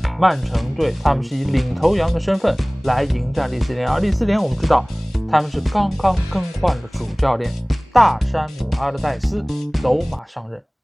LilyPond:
<<
  \new Staff \with { instrumentName = "Fingered electric bass" } { \clef bass \time 4/4 \key g \dorian \tempo 4 = 117 bes,,8 r16 bes,,16 d,8 bes,,8 bes,8 r16 g,16 r16 f,16 f,,16 g,,16 | a,,8 r16 a,,16 c,8 g,,8 a,,8 c,8 r8 g,,8 | a,,8 r16 a,,16 c,8 a,,8 a,8 r16 e,16 r16 d,16 g,,16 f,,16 | g,,8 r16 g,,16 r8 a,,8 r8 bes,,8 r8 bes,,8 |
c,8 r16 c,16 r8 bes,,8 d,16 d,16 d8 d,8 f,,8 | }
  \new DrumStaff \with { instrumentName = "Drums" } \drummode { \time 4/4 <hh bd>8 hho8 <hh bd sn>8 hho16 sn16 <hh bd>8 hho8 <hh bd sn>8 hho8 | <hh bd>8 hho8 <hh bd sn>8 hho16 sn16 <hh bd>8 hho8 <hh bd sn>8 hho8 | <hh bd>8 hho8 <hh bd sn>8 hho8 <hh bd>8 hho8 <hh bd sn>8 hho8 | <cymc bd>8 hho16 hh16 <hh bd sn>8 hho16 <hh sn>16 <hh bd>8 hho16 hh16 <hh bd sn>8 hho16 hh16 |
<hh bd>8 hho16 hh16 <hh bd sn>8 hho16 <hh sn>16 <hh bd>8 hho16 hh16 <hh bd sn>8 hho16 hh16 | }
>>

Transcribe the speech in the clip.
曼城队他们是以领头羊的身份来迎战利兹联，而利兹联我们知道他们是刚刚更换了主教练，大山姆阿德戴斯走马上任。